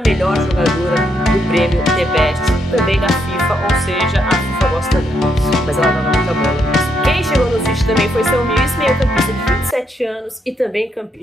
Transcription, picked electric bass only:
0.05 0.25 D1 medium
0.35 0.55 D1 medium
0.66 0.86 D1 medium
0.97 1.17 C2 medium
1.26 1.47 A1 medium
1.57 1.77 D1 medium
1.87 2.07 D1 medium
2.18 2.38 E1 medium
2.48 2.68 F1 medium
2.78 2.98 D1 medium
3.09 3.29 F1 medium
3.41 3.60 F1 medium
3.70 3.90 F1 medium
4.02 4.21 F1 medium
4.32 4.52 C2 medium
4.61 4.81 F1 medium
4.91 5.12 D1 medium
5.22 5.42 D1 medium
5.53 5.73 D1 medium
5.83 6.03 C2 medium
6.13 6.33 A1 medium
6.43 6.63 D1 medium
6.74 6.94 D1 medium
7.05 7.24 E1 medium
7.35 7.55 F1 medium
7.64 7.85 D1 medium
7.95 8.15 F1 medium
8.27 8.46 F1 medium
8.57 8.76 F1 medium
8.87 9.07 F1 medium
9.17 9.37 C2 medium
9.48 9.67 F1 medium

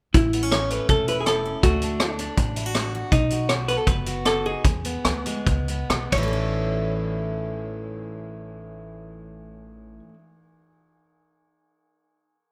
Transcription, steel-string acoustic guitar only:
0.14 0.48 A2 medium
0.34 0.43 B3 soft
0.43 1.44 C#4 soft
0.52 0.85 E3 medium
0.71 1.62 A3 soft
0.89 1.22 E2 medium
1.08 1.64 E4 medium
1.26 1.60 E3 medium
1.46 1.61 C#4 soft
1.63 1.97 D3 medium
1.63 2.00 A3 medium
1.63 1.82 D4 medium
1.83 2.18 D4 medium
2.01 2.34 A3 medium
2.20 3.10 D4 medium
2.38 2.71 A2 medium
2.57 2.66 E4 medium
2.66 2.94 F#4 medium
2.75 3.09 A3 medium
2.95 3.10 F#4 medium
3.12 3.46 B2 medium
3.32 4.06 F#4 medium
3.50 3.83 D#3 medium
3.69 4.63 B3 medium
3.87 4.22 F#2 medium
4.07 4.63 F#4 medium
4.25 4.61 D#3 medium
4.46 4.63 D#4 medium
4.65 5.01 E2 medium
4.85 5.68 B3 medium
5.05 5.42 E3 medium
5.26 6.13 G#3 medium
5.47 5.86 B2 medium
5.70 6.13 B3 medium
5.91 6.13 E3 medium
6.13 10.03 A2 medium
6.18 10.08 E3 medium
6.23 10.13 A3 medium
6.28 10.18 C#4 soft
6.33 10.24 E4 medium

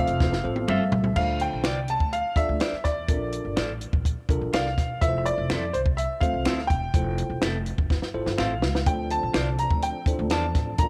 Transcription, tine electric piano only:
0.00 0.34 C4 medium
0.00 0.35 F4 medium
0.00 0.35 A4 medium
0.00 0.35 C5 medium
0.43 0.81 C4 medium
0.43 0.81 F4 medium
0.43 0.81 A4 medium
0.43 0.81 C5 medium
1.17 1.85 D3 medium
1.17 1.66 D4 medium
1.17 1.66 F4 medium
1.17 1.66 A4 medium
1.17 1.66 C5 medium
2.36 2.74 D4 medium
2.36 2.74 F4 medium
2.36 2.74 A4 medium
2.36 2.74 D5 medium
3.08 3.77 A#2 medium
3.08 3.15 C4 medium
3.08 3.58 F4 medium
3.08 3.58 A4 medium
3.08 3.58 A#4 medium
3.14 3.61 D4 medium
4.29 4.66 D4 medium
4.29 4.66 F4 medium
4.29 4.67 A4 medium
4.29 4.67 A#4 medium
5.02 5.51 E4 medium
5.02 5.51 F4 medium
5.02 5.51 A4 medium
5.02 5.08 B4 medium
5.08 5.54 C5 medium
6.22 6.59 C4 medium
6.22 6.59 F4 medium
6.22 6.59 A4 medium
6.22 6.59 C5 medium
6.95 7.44 E4 medium
6.95 7.44 F4 medium
6.95 7.44 A4 medium
6.95 7.44 C5 medium
8.14 8.51 E4 medium
8.14 8.51 F4 medium
8.14 8.51 A4 medium
8.14 8.51 C5 medium
8.87 9.55 D3 soft
8.87 9.36 D4 medium
8.87 9.36 F4 medium
8.87 9.36 A4 medium
8.87 9.36 C5 medium
10.07 10.43 D4 medium
10.07 10.13 E4 medium
10.07 10.44 A4 medium
10.07 10.44 C5 medium
10.13 10.47 F4 medium
10.79 10.89 A#2 medium
10.79 10.89 D4 medium
10.79 10.89 F4 medium
10.79 10.89 A4 medium
10.79 10.89 A#4 medium

